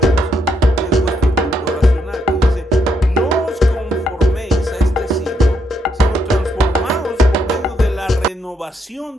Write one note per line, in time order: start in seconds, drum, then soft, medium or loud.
0.02 bombo rim soft
0.02 bombo low loud
0.02 cowbell medium
0.02 djembe slap medium
0.02 djembe tone loud
0.02 djembe tone medium
0.02 djembe bass medium
0.02 shekere medium
0.18 bombo rim soft
0.18 djembe slap medium
0.33 djembe tone medium
0.33 shekere soft
0.47 bombo rim medium
0.47 djembe slap medium
0.47 djembe slap soft
0.47 djembe tone medium
0.62 bombo rim soft
0.62 bombo low loud
0.62 cowbell soft
0.62 djembe slap medium
0.78 djembe slap medium
0.92 cowbell soft
0.92 djembe tone loud
0.92 djembe tone medium
0.92 djembe bass medium
0.92 shekere medium
1.08 cowbell soft
1.08 djembe slap medium
1.08 djembe slap soft
1.22 bombo low loud
1.22 djembe slap medium
1.22 djembe tone medium
1.37 bombo rim medium
1.37 cowbell soft
1.37 djembe slap medium
1.37 djembe tone medium
1.53 djembe slap medium
1.67 cowbell soft
1.67 djembe slap medium
1.82 bombo rim soft
1.82 bombo low loud
1.82 cowbell medium
1.82 djembe slap medium
1.82 djembe tone medium
1.82 djembe bass medium
1.82 shekere medium
1.98 bombo rim soft
2.13 cowbell medium
2.13 shekere soft
2.28 bombo rim medium
2.28 djembe slap soft
2.28 djembe tone medium
2.42 bombo rim soft
2.42 bombo low loud
2.42 cowbell medium
2.42 djembe slap medium
2.58 djembe slap soft
2.72 cowbell soft
2.72 djembe tone medium
2.72 djembe bass medium
2.72 shekere medium
2.86 cowbell soft
2.86 djembe slap medium
3.02 bombo low medium
3.02 djembe slap medium
3.16 bombo rim medium
3.16 cowbell soft
3.16 djembe tone medium
3.31 djembe slap medium
3.48 cowbell soft
3.62 bombo rim soft
3.62 bombo low medium
3.62 cowbell medium
3.62 djembe slap medium
3.62 djembe tone medium
3.62 djembe bass medium
3.62 shekere medium
3.77 bombo rim soft
3.91 bombo rim soft
3.91 cowbell soft
3.91 djembe tone medium
4.06 bombo rim medium
4.06 djembe tone medium
4.21 bombo rim soft
4.21 bombo low loud
4.21 cowbell medium
4.21 djembe slap medium
4.21 djembe tone medium
4.21 shekere soft
4.37 djembe slap soft
4.51 bombo rim soft
4.51 cowbell soft
4.51 djembe slap soft
4.51 djembe tone medium
4.51 djembe bass medium
4.51 shekere medium
4.67 cowbell soft
4.81 bombo rim soft
4.81 bombo low medium
4.81 djembe slap medium
4.81 djembe tone medium
4.96 bombo rim medium
4.96 cowbell soft
4.96 djembe tone soft
5.10 djembe tone medium
5.10 shekere soft
5.25 bombo rim soft
5.25 cowbell medium
5.25 shekere soft
5.40 bombo rim soft
5.40 bombo low medium
5.40 cowbell medium
5.40 djembe slap medium
5.40 djembe tone medium
5.40 djembe bass medium
5.40 shekere medium
5.55 bombo rim soft
5.71 cowbell soft
5.71 shekere soft
5.85 bombo rim medium
5.85 djembe slap soft
5.85 djembe tone medium
6.00 bombo rim soft
6.00 bombo low medium
6.00 cowbell medium
6.00 djembe slap medium
6.15 djembe slap medium
6.30 cowbell soft
6.30 djembe slap medium
6.30 djembe tone medium
6.30 djembe bass medium
6.30 shekere medium
6.45 cowbell soft
6.45 djembe slap soft
6.60 bombo low medium
6.60 djembe slap medium
6.75 bombo rim medium
6.75 cowbell soft
6.75 djembe slap medium
6.75 djembe tone medium
6.90 djembe slap medium
7.05 cowbell medium
7.20 bombo rim soft
7.20 bombo low medium
7.20 cowbell medium
7.20 djembe slap medium
7.20 djembe tone medium
7.20 djembe bass medium
7.20 shekere medium
7.35 bombo rim soft
7.35 djembe slap medium
7.50 cowbell soft
7.50 djembe slap medium
7.50 shekere soft
7.64 bombo rim medium
7.64 djembe slap soft
7.64 djembe tone medium
7.79 bombo rim soft
7.79 bombo low medium
7.79 cowbell medium
7.79 djembe slap medium
7.95 djembe slap soft
8.09 cowbell soft
8.09 djembe tone medium
8.09 djembe bass medium
8.09 shekere medium
8.25 cowbell soft
8.25 djembe slap medium